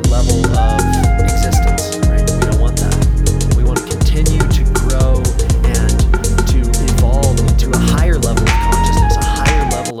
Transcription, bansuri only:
0.55 1.05 G#5 loud
1.04 1.52 F5 loud
1.53 1.79 F5 loud
1.53 1.58 G5 medium
1.78 2.77 D#5 medium
8.48 8.97 A#5 loud
8.97 9.03 A#5 loud
9.02 9.46 G#5 loud
9.46 9.73 G#5 loud
9.71 9.90 F5 medium

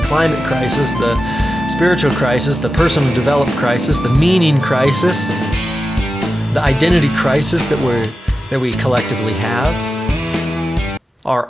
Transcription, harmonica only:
0.05 0.49 E5 loud
0.51 0.73 G5 medium
0.74 0.94 A5 medium
0.95 1.21 C6 loud
1.19 2.53 A5 loud
3.94 4.17 D6 medium
4.62 4.85 D6 medium
4.85 5.09 C6 loud
5.08 5.53 A5 loud

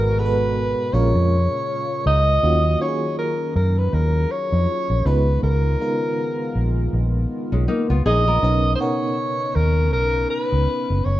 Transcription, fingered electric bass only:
0.00 0.73 G#1 loud
0.93 1.11 A#1 loud
1.15 1.46 F2 medium
2.06 2.37 C#2 medium
2.43 2.75 D#2 loud
3.56 3.87 F#2 medium
3.93 4.24 D#2 medium
4.52 4.66 F2 medium
4.90 5.03 A#1 medium
5.06 5.37 C#2 medium
5.43 5.74 C#2 loud
6.55 6.87 A#1 medium
6.93 7.24 A#1 medium
7.52 7.65 B1 medium
7.90 8.03 C#2 medium
8.06 8.37 A#1 medium
8.43 8.74 B1 loud
9.56 9.93 D#2 medium
9.93 10.25 B1 medium
10.52 10.66 C#2 medium
10.90 11.03 F#1 medium
11.06 11.19 F#1 medium

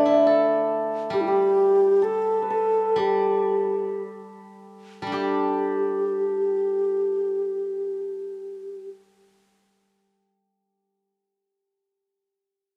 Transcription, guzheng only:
0.00 2.02 D3 soft
0.00 1.34 A3 soft
0.00 1.57 D4 soft
0.06 1.80 E4 soft
0.27 2.03 A4 soft
1.10 2.95 G3 soft
2.96 5.01 G3 soft
5.02 11.09 G3 soft
5.07 9.83 D4 soft
5.12 9.12 G4 soft

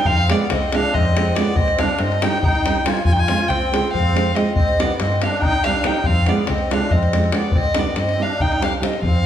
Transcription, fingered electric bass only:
0.06 0.33 F2 loud
0.52 0.78 C2 medium
0.95 1.33 F2 medium
1.56 1.83 C2 medium
2.00 2.26 G2 loud
2.43 2.81 C2 medium
3.06 3.32 F2 medium
3.49 3.76 C2 loud
3.94 4.32 F2 medium
4.56 4.82 C2 medium
5.01 5.27 G2 loud
5.45 5.82 C2 medium
6.06 6.32 F2 medium
6.49 6.75 C2 medium
6.92 7.30 F2 medium
7.55 7.81 C2 medium
7.97 8.23 G2 medium
8.41 8.78 C2 medium
9.02 9.26 F2 medium

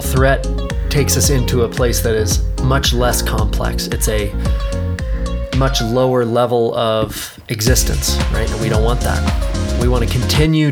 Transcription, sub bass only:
0.04 0.36 C#2 medium
0.44 0.66 G#1 loud
0.71 0.92 D#2 medium
0.97 1.63 F2 loud
1.77 2.11 F2 medium
2.19 2.51 F2 medium
2.58 2.80 C2 loud
2.85 3.07 C2 loud
3.11 3.77 A#1 loud
3.92 4.25 A#1 medium
4.33 4.65 A#1 medium
4.72 4.94 F2 loud
4.99 5.43 A#1 loud
7.67 8.01 C#2 loud
8.08 8.52 C#2 medium
8.61 8.94 C#3 medium
9.00 9.45 D#2 loud
9.54 9.66 F2 medium
9.68 9.79 C2 loud
9.81 10.15 F2 loud
10.22 10.46 F2 medium

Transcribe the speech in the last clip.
threat takes us into a place that is much less complex. It's a much lower level of existence, right? And we don't want that. We want to continue